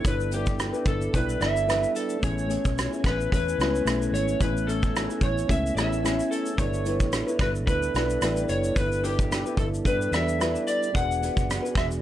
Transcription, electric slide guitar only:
0.08 B4
0.34 G4
0.88 A4
1.15 B4
1.41 E5
1.96 A4
2.23 C#5
3.06 B4
3.33 B4
4.14 C#5
4.41 B4
4.67 A4
5.23 C#5
5.51 E5
5.77 E5
6.31 A4
6.59 C#5
7.41 B4
7.67 B4
8.49 C#5
8.76 B4
9.04 G4
9.58 A4
9.86 B4
10.13 E5
10.67 D5
10.95 F#5
11.77 E5

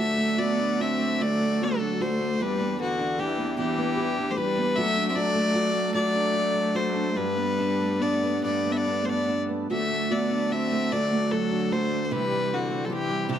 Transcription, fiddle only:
Already playing: E5
0.39 D5
0.81 E5
1.22 D5
1.63 A4
2.01 C5
2.42 B4
2.81 F#4
3.20 G4
3.59 G4
4.30 C5
4.37 B4
4.76 E5
5.09 E5
5.16 D5
5.95 D5
6.76 C5
7.16 B4
8.02 D5
8.44 D5
8.72 E5
8.77 D5
9.05 C5 D5
9.72 E5
10.12 D5
10.52 E5
10.92 D5
11.32 A4
11.72 C5
12.05 C5
12.12 B4
12.54 F#4
12.85 A4
12.92 G4
13.31 G4

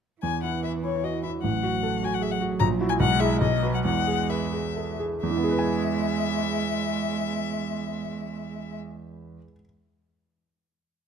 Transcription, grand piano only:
0.23 E2
0.43 E4
0.63 B4
0.83 E4
1.03 F#4
1.23 E4
1.44 A1
1.63 F#4
1.83 A4
2.03 F#4
2.21 G#4
2.41 F#4
2.61 A#1
2.81 E4 F#4
3.00 B1
3.20 E4 G#4
3.41 B1
3.62 F#4 B4
3.85 E2
4.07 G#4
4.30 B4
4.53 G#4
4.76 A4
4.99 G#4
5.23 E2
5.30 E3
5.37 B3
5.44 G#4
5.51 B4
5.59 G#5

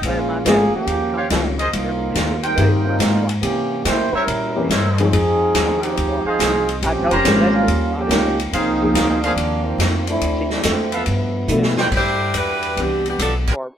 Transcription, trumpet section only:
1.17 G4 C5 C#5 F5
1.59 G#4 A#4 C5 D#5
2.43 A#4 C5 G5
4.14 A#4 C5 C#5 E5
4.71 A#4 C5 C#5 E5
6.26 G#4 C5 D#5 F5
7.10 C#4 A#4 C5 A#5
8.53 G#4 A#4 C5 F5
9.24 G#4 A#4 C5 F5
10.93 A4 B4 E5 F5
11.78 B4 C5 D5 G5

